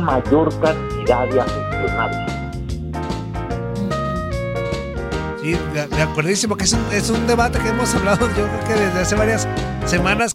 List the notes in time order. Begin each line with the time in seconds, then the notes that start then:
Already playing: G1
0.09 A#3 D#4 G4 A#4, kick, closed hi-hat
0.25 G#1 G#2 D#3 G#3 C4 D#4 G#4 C5, kick, closed hi-hat
0.50 closed hi-hat
0.65 C2 G#4, snare, closed hi-hat
0.90 A#1, kick, closed hi-hat
1.06 G#1 C5, kick, closed hi-hat
1.30 C4 D#4 G#4 C5 D#5, closed hi-hat
1.39 snare
1.47 G1, kick, snare, closed hi-hat
1.71 C4 D#4 G#4 A#4 F5, kick, closed hi-hat
1.86 A1 A2 D#3 A3 C4 D#4 F4 A4, kick, closed hi-hat
2.12 closed hi-hat
2.27 C#2, snare, closed hi-hat
2.52 C2, kick, closed hi-hat
2.69 D#2, kick, closed hi-hat
2.93 C4 D#4 F4 A4, closed hi-hat
3.02 snare
3.10 A1, kick, snare, closed hi-hat
3.34 C4 D#4 F4 A4, kick, closed hi-hat
3.49 A#1 A#2 C#3 F3 A#3 C#4 F4 A#4, kick, closed hi-hat
3.75 closed hi-hat
3.90 C#2 D#5, snare, closed hi-hat
4.04 snare
4.15 F2, kick, closed hi-hat
4.31 A#1 C#5, kick, closed hi-hat
4.55 A#3 C#4 F4 A#4 C#5, closed hi-hat
4.64 snare
4.72 C#2, kick, snare, closed hi-hat
4.94 A#3 C#4 F4 G4 A#4, kick, closed hi-hat
5.11 D#2 D#3 G3 A#3 D#4 G4, kick, snare, crash
5.18 A#4
5.52 D#2 D#3 A#3 D#4 G4, kick, snare
5.59 A#4
5.91 D#2 A#3 D#4 G4 A#4 A#5, kick, snare, crash
6.33 snare
6.47 mid tom
6.60 floor tom
6.73 G#1 G#2 F3 G#3 A#3 C4 D#4 F4 G#4 A#4, kick, crash
6.99 C2, ride
7.13 D#2 B3 D#4 F4 G#4 A#4, snare, ride
7.18 C4
7.27 snare
7.39 kick, ride
7.55 C2 C3 E3 G#3 C4 E4 G4 A#4, kick, ride
7.80 ride
7.88 snare
7.95 E2, kick, snare, ride
8.19 F2 C4 E4 G4 G#4 C5, kick, ride
8.34 F1 F3 G#3 C4 D#4 F4 G4 G#4 C5 G5, kick, ride
8.60 G1, ride
8.75 G#1 D#4 F4 G#4 C#5 G5, snare, ride
8.82 D#5
8.89 snare
9.00 G1, kick, ride
9.16 G#1 G#2 D#3 C4 D#4 F#4 G#4 C5, kick, ride
9.41 ride
9.56 C2, kick, snare, ride
9.81 C4 D#4 F#4 G#4 D#5, kick, ride
9.97 C#2 C#3 C#4 D#4 F4 G#4 C5, kick, ride